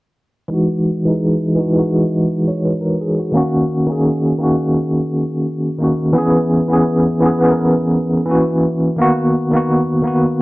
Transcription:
0.48 1.00 E3 medium
0.48 1.00 G#3 medium
0.48 1.01 D#4 medium
0.53 1.02 F#4 loud
1.05 1.53 E3 medium
1.05 1.53 G#3 medium
1.05 1.54 D#4 medium
1.10 1.55 G#4 medium
1.55 1.73 E3 medium
1.55 1.74 G#3 medium
1.55 1.75 D#4 medium
1.60 1.76 F#4 medium
1.74 3.04 E3 medium
1.74 3.05 G#3 medium
1.74 3.06 D#4 medium
1.79 2.29 F#4 medium
2.48 2.62 C#5 medium
2.64 2.82 B4 medium
2.81 2.96 A#4 medium
3.01 3.18 G#4 medium
3.19 3.36 F#4 medium
3.31 3.82 D#3 medium
3.31 3.83 A#3 medium
3.31 3.84 C#4 loud
3.37 3.85 F#4 loud
3.86 4.34 D#3 medium
3.86 4.35 A#3 medium
3.86 4.36 C#4 medium
3.92 4.37 G#4 medium
4.38 5.70 D#3 medium
4.38 5.71 A#3 medium
4.38 5.71 C#4 medium
4.43 5.72 F#4 medium
5.79 6.12 D#3 medium
5.79 6.13 A#3 medium
5.79 6.14 C#4 medium
5.84 6.15 F#4 medium
6.13 6.64 E3 loud
6.13 6.65 B3 medium
6.13 6.66 C#4 medium
6.18 6.67 G#4 loud
6.68 7.16 E3 medium
6.68 7.17 B3 medium
6.68 7.18 C#4 medium
6.73 7.19 G#4 medium
7.20 7.38 E3 medium
7.20 7.40 B3 medium
7.20 7.40 C#4 medium
7.26 7.41 G#4 medium
7.39 8.24 E3 medium
7.39 8.27 B3 medium
7.39 8.28 C#4 medium
7.44 7.48 G#4 medium
7.51 8.32 A#4 medium
8.26 8.92 E3 medium
8.26 8.93 A#3 medium
8.26 8.94 C#4 medium
8.31 8.95 F#4 medium
8.96 9.47 D#3 medium
8.96 9.48 A#3 medium
8.96 9.49 B3 medium
9.01 9.50 F#4 loud
9.51 9.99 D#3 medium
9.51 10.00 A#3 medium
9.51 10.01 B3 medium
9.56 10.02 F#4 medium
10.02 10.41 D#3 medium
10.02 10.41 A#3 medium
10.02 10.41 B3 medium
10.07 10.41 F#4 medium

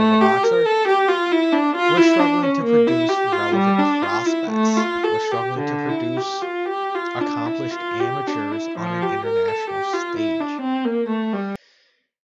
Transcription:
0.00 0.18 A3 medium
0.21 0.43 G4 medium
0.43 0.65 A#4 medium
0.66 0.87 A4 medium
0.87 1.08 G4 medium
1.09 1.30 F4 medium
1.32 1.53 E4 medium
1.53 1.75 D4 medium
1.75 1.97 F4 medium
1.97 2.19 E4 medium
2.20 2.41 D4 medium
2.42 2.64 C#4 medium
2.63 2.85 A#3 medium
2.87 3.08 E4 medium
3.09 3.31 G4 medium
3.32 3.54 F4 medium
3.55 3.77 G3 medium
3.79 4.01 D4 medium
4.03 4.26 F4 medium
4.26 4.50 E4 medium
4.50 4.75 A3 medium
4.77 5.03 F4 medium
5.04 5.31 A4 medium
5.32 5.60 G4 medium
5.59 5.87 D3 medium
5.89 6.16 E4 soft
6.17 6.43 G4 soft
6.42 6.68 F4 soft
6.68 6.94 G4 medium
6.95 7.21 F4 soft
7.21 7.47 D4 soft
7.46 7.73 E4 soft
7.73 7.99 F4 medium
8.00 8.27 G4 soft
8.27 8.53 D4 soft
8.52 8.76 E4 soft
8.78 9.00 F3 medium
9.02 9.24 G4 soft
9.25 9.47 A#4 soft
9.48 9.71 A4 soft
9.70 9.92 G4 medium
9.93 10.16 F4 soft
10.17 10.39 E4 soft
10.40 10.63 D4 soft
10.61 10.84 C4 medium
10.85 11.09 A#3 medium
11.08 11.33 A3 soft
11.33 11.56 G3 soft

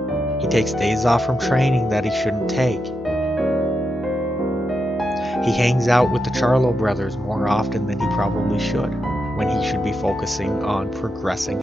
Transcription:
0.00 0.13 G3 soft
0.00 0.13 C4 soft
0.00 0.13 D#4 soft
0.00 0.13 G4 soft
0.00 0.13 A#4 medium
0.00 0.12 C5 medium
0.00 0.12 G5 soft
0.00 0.13 C6 soft
0.00 0.12 D#6 soft
0.00 0.11 G6 soft
0.08 0.42 D2 soft
0.08 0.76 D5 medium
0.43 1.39 F#3 soft
0.43 1.39 A3 soft
0.43 1.39 E4 soft
0.43 1.39 B4 soft
0.74 1.09 F#5 medium
1.08 1.42 E5 medium
1.41 2.37 F#3 soft
1.41 2.37 A3 soft
1.41 2.38 E4 soft
1.41 2.38 B4 soft
1.41 2.08 F#5 medium
2.06 3.05 E5 medium
2.40 3.01 F#3 soft
2.40 3.02 A3 soft
2.40 3.02 E4 soft
2.40 3.02 B4 soft
3.05 3.38 D#2 soft
3.05 3.38 D#5 medium
3.37 4.33 G3 soft
3.37 4.33 C4 soft
3.37 4.33 F4 soft
3.37 4.33 A#4 soft
3.37 4.04 C#5 medium
4.03 4.68 C5 medium
4.39 5.31 G3 soft
4.39 5.31 C4 soft
4.39 5.31 F4 soft
4.39 5.32 A#4 soft
4.69 5.01 D#5 medium
5.00 5.33 G#5 medium
5.33 5.98 G3 soft
5.33 5.98 C4 soft
5.33 5.98 F4 soft
5.33 5.98 A#4 soft
5.33 6.01 G5 medium
6.00 6.34 C2 soft
6.00 8.01 A5 medium
6.34 7.31 G3 soft
6.34 7.31 C4 soft
6.34 7.32 E4 soft
6.34 7.32 C5 soft
7.35 7.98 G3 soft
7.35 7.98 C4 soft
7.35 7.98 E4 soft
7.35 7.98 C5 soft
8.00 8.34 A#1 soft
8.00 9.04 A#5 medium
8.34 9.00 G#3 soft
8.34 9.00 C4 soft
8.34 9.01 D4 soft
8.34 9.01 C5 soft
9.03 9.38 D2 soft
9.03 9.38 B5 medium
9.39 10.39 A3 soft
9.39 10.39 C4 soft
9.39 10.39 E4 soft
9.39 10.39 B4 soft
9.39 10.08 F#5 medium
10.08 10.77 A5 medium
10.43 11.43 A3 soft
10.43 11.43 C4 soft
10.43 11.43 E4 soft
10.43 11.43 B4 soft
11.47 11.61 A3 soft
11.47 11.61 C4 soft
11.47 11.61 E4 soft
11.47 11.61 B4 soft

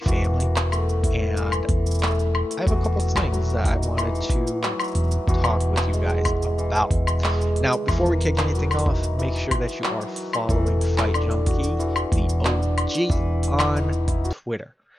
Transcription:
0.00 0.78 A#3 medium
0.00 2.29 C#4 medium
0.06 1.60 E1 loud
0.06 1.36 E3 medium
0.06 2.67 F#4 medium
0.06 kick loud
0.06 shaker medium
0.24 shaker soft
0.40 open hi-hat medium
0.56 clap medium
0.56 shaker medium
0.72 2.02 A3 medium
0.72 low woodblock medium
0.72 shaker medium
0.89 shaker soft
1.04 3.70 E4 medium
1.04 kick loud
1.04 open hi-hat medium
1.37 2.66 E3 medium
1.37 shaker medium
1.52 low woodblock medium
1.52 shaker soft
1.69 2.41 E1 medium
1.69 kick loud
1.69 open hi-hat medium
1.86 shaker medium
1.91 shaker medium
1.95 shaker soft
1.99 5.99 A3 medium
1.99 clap medium
1.99 shaker soft
2.03 shaker medium
2.07 shaker soft
2.15 shaker soft
2.19 shaker soft
2.35 low woodblock medium
2.51 open hi-hat medium
2.51 shaker medium
2.67 4.21 E1 loud
2.67 3.97 E3 medium
2.67 5.28 F#4 medium
2.67 kick loud
2.67 shaker medium
2.84 shaker soft
3.00 open hi-hat medium
3.16 kick medium
3.16 clap medium
3.16 low woodblock medium
3.16 shaker medium
3.32 4.62 F#3 medium
3.32 shaker medium
3.50 shaker soft
3.64 6.33 D#4 medium
3.64 kick loud
3.64 open hi-hat medium
3.83 shaker medium
3.97 5.28 E3 medium
3.97 low woodblock medium
3.97 shaker medium
4.15 shaker soft
4.30 kick loud
4.30 open hi-hat medium
4.47 shaker medium
4.63 8.54 F#3 medium
4.63 clap medium
4.63 shaker medium
4.80 low woodblock medium
4.80 shaker soft
4.84 shaker soft
4.88 shaker soft
4.92 5.16 E1 medium
4.92 open hi-hat medium
4.92 shaker soft
4.96 shaker soft
5.00 shaker soft
5.04 shaker soft
5.07 shaker soft
5.11 shaker medium
5.27 6.82 E1 loud
5.27 6.57 E3 medium
5.27 10.81 F#4 medium
5.27 kick loud
5.27 shaker medium
5.44 low woodblock medium
5.44 shaker soft
5.61 open hi-hat medium
5.77 clap medium
5.77 shaker medium
5.93 7.22 G#3 medium
5.93 shaker medium
6.10 shaker soft
6.25 8.93 E4 medium
6.25 kick loud
6.25 open hi-hat medium
6.25 low woodblock medium
6.42 shaker medium
6.58 7.88 E3 medium
6.58 shaker medium
6.75 shaker soft
6.90 7.63 E1 medium
6.90 kick loud
6.90 open hi-hat medium
7.07 low woodblock medium
7.07 shaker medium
7.23 7.94 G#3 medium
7.23 clap medium
7.23 shaker medium
7.41 shaker soft
7.56 open hi-hat medium
7.73 shaker medium
7.88 9.42 E1 loud
7.88 9.18 E3 medium
7.88 10.56 A#4 medium
7.88 kick loud
7.88 low woodblock medium
7.88 shaker medium
8.06 shaker soft
8.21 open hi-hat medium
8.38 clap medium
8.38 shaker medium
8.54 9.84 F#3 medium
8.54 shaker soft
8.71 low woodblock medium
8.71 shaker soft
8.79 open hi-hat medium
8.86 11.20 D#4 medium
8.86 kick loud
9.03 shaker medium
9.19 10.49 E3 medium
9.19 shaker medium
9.36 shaker soft
9.51 kick loud
9.51 open hi-hat loud
9.51 low woodblock medium
9.69 shaker medium
9.84 14.33 F#3 medium
9.84 clap medium
9.84 shaker soft
10.01 shaker soft
10.16 open hi-hat medium
10.33 low woodblock medium
10.33 shaker medium
10.49 12.03 E1 medium
10.49 11.78 E3 medium
10.49 13.42 A4 medium
10.49 kick loud
10.49 shaker medium
10.66 shaker soft
10.81 open hi-hat medium
10.98 clap medium
10.98 shaker medium
11.14 12.44 D4 medium
11.14 low woodblock medium
11.14 shaker soft
11.31 shaker soft
11.46 14.24 F#4 medium
11.46 kick loud
11.46 open hi-hat loud
11.64 shaker medium
11.79 13.09 E3 medium
11.79 shaker medium
11.96 low woodblock medium
11.96 shaker soft
12.12 12.85 E1 medium
12.12 kick loud
12.12 open hi-hat loud
12.29 shaker medium
12.45 13.81 D4 medium
12.45 clap medium
12.45 shaker medium
12.62 shaker soft
12.78 open hi-hat medium
12.78 low woodblock medium
12.95 shaker medium
13.10 14.33 E1 loud
13.10 14.33 E3 medium
13.10 14.33 B4 medium
13.10 kick loud
13.10 shaker medium
13.43 open hi-hat loud
13.43 shaker soft
13.59 clap medium
13.59 low woodblock medium
13.59 shaker medium
13.75 14.33 D#4 medium
13.75 shaker soft
13.93 shaker soft
14.08 14.33 E4 medium
14.08 kick medium
14.08 open hi-hat loud
14.24 14.33 F#4 medium
14.24 shaker medium

